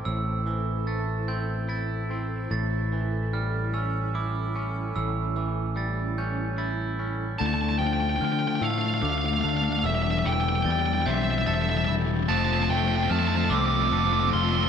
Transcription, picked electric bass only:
X:1
M:6/8
L:1/8
Q:3/8=49
K:Am
V:1 name="Picked electric bass" clef=bass
A,,,6 | A,,,6 | A,,,6 | D,, D,, D, A,, D,, D,, |
E,,, E,,, E,, B,,, E,,, E,,, | F,,, F,,, F,, C,, F,,, F,,, |]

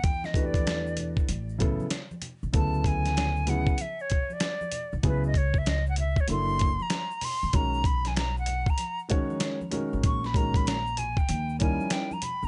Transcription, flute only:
X:1
M:4/4
L:1/16
Q:"Swing 16ths" 1/4=96
K:B
V:1 name="Flute"
(3=g2 d2 =d2- d3 z8 z | =a2 g4 f2 e c2 =d4 z | B d c e d f e c ^b3 a3 b2 | a2 b g a f2 a2 z6 z |
c' b a b a2 g =g3 ^g2 =g a b z |]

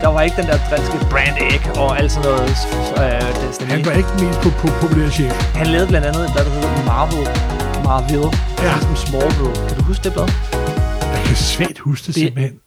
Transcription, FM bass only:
X:1
M:4/4
L:1/16
Q:"Swing 16ths" 1/4=123
K:F#
V:1 name="FM bass" clef=bass
F,,,3 F,,, z2 A,,, z C,,2 F,,,4 G,,, z | G,,,3 G,,, z2 B,,, z F,,,2 G,,,2 z4 | F,,,3 F,,, z2 A,,, z C,,2 F,,,4 B,,, z | B,,,3 B,,, z2 D,, z F,,,2 B,,,4 F,,, z |
F,,,3 F,,, z2 A,,, z C,,2 F,,,4 G,,, z | G,,,3 G,,, z2 B,,, z F,,, z C,, F,,,2 B,,, z2 |]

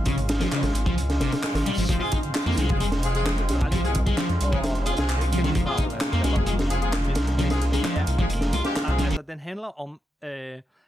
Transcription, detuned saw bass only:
X:1
M:4/4
L:1/16
Q:1/4=131
K:Fm
V:1 name="Detuned saw bass" clef=bass
A,,,4 z A,,, A,,, D,,3 A,,, z2 A,,, z A,,, | F,,, z4 F,, C,, F,,,6- F,,, C,,2- | C,,4 z F,, C,, F,,,4 C,,4- C,, | F,,, z4 F,, C,, F,,,6- F,,, C,,2- |
C,,4 z F,, C,, F,,,3 C,, z2 C,,2 E,,, |]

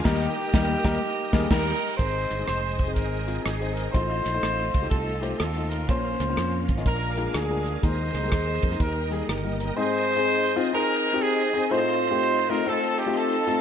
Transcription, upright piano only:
X:1
M:4/4
L:1/16
Q:"Swing" 1/4=124
K:Ab
V:1 name="Upright piano"
[E,G,B,EB]2 z2 [G,B,E]2 [G,B,EB]2 z2 [G,B,EB]2 [G,B,EB]2 z2 | [A,CEc]2 z [A,CEc]3 z [A,CEc]2 z [A,CEF]2 z [A,CEc]2 z | [=A,EFc]2 z [A,EFc]3 z [A,EFG]2 z [A,EFc]2 z [A,EF=A]2 z | [B,DFd]2 z [B,DFc]3 z [B,DFe] z2 [A,=DFB]2 z [A,DFB]2 z |
[A,B,EB]2 z [G,A,B,EB]3 z [A,B,EB] z2 [G,B,EB]2 z [G,B,EB]2 z | [CEA]2 z [CEA]2 z [CEF] z [CEA]2 z [CEG]2 z [CEA] z | [=A,CEFc]2 z [A,CEFG]2 z [A,CEFe] z [A,CEFc]2 z [A,CEFG]2 z [A,CEF=A] z |]
V:2 name="Upright piano" clef=bass
z16 | A,,6 z8 z2 | =A,,6 z8 z2 | B,,6 z2 B,,6 z2 |
E,6 z2 E,6 z2 | A,,6 z8 z2 | =A,,6 z8 z2 |]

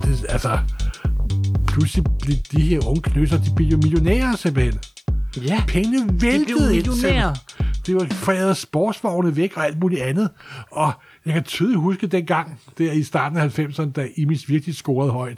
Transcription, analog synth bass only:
X:1
M:4/4
L:1/16
Q:"Swing 16ths" 1/4=119
K:Clyd
V:1 name="Analog synth bass" clef=bass
G,,, z D,,, z3 G,,, z2 G,,, G,,4 z B,,, | G,,, z D,,, z3 G,,, z2 G,,, G,,4 z B,,, | z16 | z16 |
z16 | z16 |]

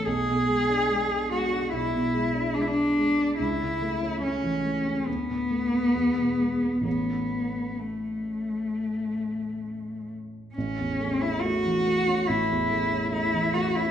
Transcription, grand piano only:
X:1
M:4/4
L:1/16
Q:1/4=70
K:A
V:1 name="Grand piano" clef=bass
B,,, B,, G, D G, D G, D B,,, B,, G, D G, D G, D | C,, C, A, C A, E, A, C D,, A,, A, B, E,, B,, G, B, | [A,,,E,A,C]16 | A,,, E,, A, C A, E, A, C A,,, E,, A, C A, E, A, C |]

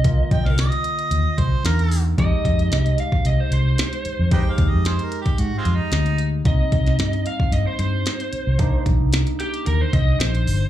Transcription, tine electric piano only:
X:1
M:4/4
L:1/8
Q:1/4=112
K:Cm
V:1 name="Tine electric piano"
[D,B,F]6 [B,DE]2 | [A,EG]8 | [A,EG]8 | [B,CE]8 |
[B,DE]8 |]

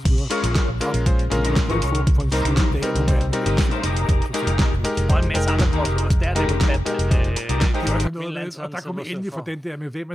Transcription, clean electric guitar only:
X:1
M:4/4
L:1/16
Q:1/4=119
K:Fm
V:1 name="Clean electric guitar"
z2 [FABd]3 z6 [FABe] z [FABd]3 | z2 [EGBc]3 z6 [EGBe] z [EGBc] [EGAB]2- | [EGAB] z [EGAB]3 z6 [EGAB] z [EGAB]3 | z2 [EGAB]3 z6 [EGAB] z [EGAB]3 |]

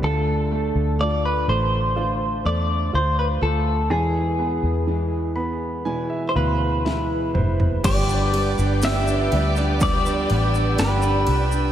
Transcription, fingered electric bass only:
X:1
M:4/4
L:1/16
Q:1/4=62
K:Gmix
V:1 name="Fingered electric bass" clef=bass
D,,3 D,,3 A,,,4 E,,2 D,,2 D,,2 | E,,3 E,,6 z D,,4 F,,,2 | G,,,3 G,,,3 D,,4 A,,,2 G,,,2 C,,2 |]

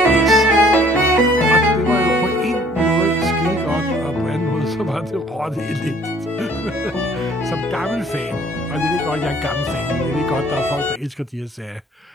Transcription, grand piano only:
X:1
M:3/4
L:1/8
Q:1/4=132
K:A
V:1 name="Grand piano"
C,, A, E c D,, [B,B] | ^D,, A, B, B A B | E,, [EB] E,, [Ec] E,, [Ed] | A,, A, E c A c |
A,, E, E A C,, [Ec] | B,,, B,, E G e G | A,,, E,, E A D,, [Dc] | A,,, E,, E A e A |]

